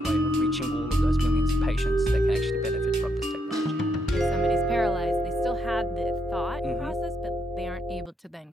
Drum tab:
RD |--------------|--------------|x-------------|--------------|
HH |x-x-x-x-x-x-x-|x-x-x-x-x-----|--------------|--------------|
SD |--------------|----------o---|--------------|--------------|
T1 |--------------|-----------o--|--------------|--------------|
T2 |--------------|------------o-|--------------|--------------|
FT |--------------|-------------o|--------------|--------------|
BD |--------------|--------------|o-------------|--------------|